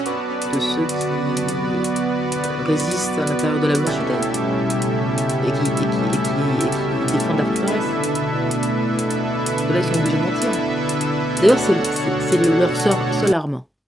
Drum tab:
HH |x--xx--xx--xx--x|x--xx--xx--xx--x|x--xx--xx--xx--x|x--xx--xx--xx--x|

HH |x--xx--xx--xx--x|x--xx--xx--xx--x|x--xx--xx--xx--x|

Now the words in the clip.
de ceux qui euh, résistent à l'intérieur de la blanchité. Et qui, et, qui, et, qui, et qui défendent la forteresse. Ceux-là, ils sont obligés de mentir. D'ailleurs, c'est leur seul, seule arme,